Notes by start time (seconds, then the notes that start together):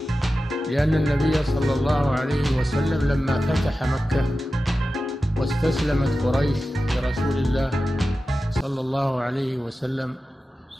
0.09 A#1 C#4 G#4 C5, closed hi-hat
0.23 A#1, muted clean electric guitar stroke, kick, snare, clap, closed hi-hat
0.36 C#4 G#4 C5
0.50 C4 C#4 F4 G#4 A#4 C5, closed hi-hat
0.64 muted clean electric guitar stroke, closed hi-hat
0.78 G#1, muted clean electric guitar stroke, kick, closed hi-hat
0.92 C4 C#4 F4 G#4, muted clean electric guitar stroke, closed hi-hat
1.06 A#1 C#4 G#4 C5, closed hi-hat
1.19 C4 C#4 F4 G#4 C5, closed hi-hat
1.33 kick, snare, clap, closed hi-hat
1.47 G#1 C4 C#4 F4 G#4, muted clean electric guitar stroke
1.61 G#1 B3 D#4 F#4 A#4, open hi-hat
1.75 G1, muted clean electric guitar stroke, closed hi-hat
1.89 G#1 B3 F#4 A#4, kick, closed hi-hat
2.03 muted clean electric guitar stroke, closed hi-hat
2.17 muted clean electric guitar stroke, closed hi-hat
2.30 G#1 B3 F#4 A#4, closed hi-hat
2.44 B1, muted clean electric guitar stroke, kick, snare, clap, closed hi-hat
2.58 B3 F#4 A#4
2.72 F#1 A3 C#4 E4 G#4, closed hi-hat
2.86 muted clean electric guitar stroke, closed hi-hat
3.00 muted clean electric guitar stroke, kick, closed hi-hat
3.14 muted clean electric guitar stroke, closed hi-hat
3.28 F#1 A3 C#4 E4 G#4 A5, closed hi-hat
3.41 A3 E4 G#4, closed hi-hat
3.56 F#2, kick, snare, clap, closed hi-hat
3.69 muted clean electric guitar stroke
3.83 C#2 A3 E4 G#4 F#5, open hi-hat
3.97 A1, muted clean electric guitar stroke, closed hi-hat
4.11 A#1 C4 C#4 F4 G#4 C5, kick, closed hi-hat
4.25 muted clean electric guitar stroke, closed hi-hat
4.39 muted clean electric guitar stroke, closed hi-hat
4.53 A#1 C#4 G#4 C5, closed hi-hat
4.67 A#1, muted clean electric guitar stroke, kick, snare, clap, closed hi-hat
4.80 C#4 G#4 C5
4.94 C4 C#4 F4 G#4 C5, closed hi-hat
5.08 muted clean electric guitar stroke, closed hi-hat
5.22 G#1, muted clean electric guitar stroke, kick, closed hi-hat
5.36 C4 C#4 F4 G#4, muted clean electric guitar stroke, closed hi-hat
5.50 A#1 C#4 G#4 C5, closed hi-hat
5.64 C4 C#4 F4 G#4 C5, closed hi-hat
5.78 kick, snare, clap, closed hi-hat
5.92 G#1 C4 C#4 F4 G#4, muted clean electric guitar stroke
6.05 G#1 B3 D#4 F#4 A#4, open hi-hat
6.20 G1, muted clean electric guitar stroke, closed hi-hat
6.33 G#1 B3 F#4 A#4, kick, closed hi-hat
6.47 muted clean electric guitar stroke, closed hi-hat
6.61 muted clean electric guitar stroke, closed hi-hat
6.75 G#1 B3 F#4 A#4, closed hi-hat
6.89 B1, muted clean electric guitar stroke, kick, snare, clap, closed hi-hat
7.03 B3 F#4 A#4, closed hi-hat
7.17 F#1 A3 C#4 E4 G#4 G#5, closed hi-hat
7.31 muted clean electric guitar stroke, closed hi-hat
7.45 A5, muted clean electric guitar stroke, kick, closed hi-hat
7.59 muted clean electric guitar stroke, closed hi-hat
7.72 F#1 A3 C#4 E4 G#4 G#5, closed hi-hat
7.86 A3 E4 G#4, closed hi-hat
8.00 F#2 F#5, kick, snare, clap, closed hi-hat
8.14 muted clean electric guitar stroke, closed hi-hat
8.28 C#2 A3 E4 G#4 D#5, open hi-hat
8.42 A1, muted clean electric guitar stroke, closed hi-hat
8.55 A#1 C4 C#4 F4 G#4 C5, kick, closed hi-hat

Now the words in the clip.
لأن النبي صلى الله عليه وسلم لما فتح مكة واستسلمت قريش لرسول الله صلى الله عليه وسلم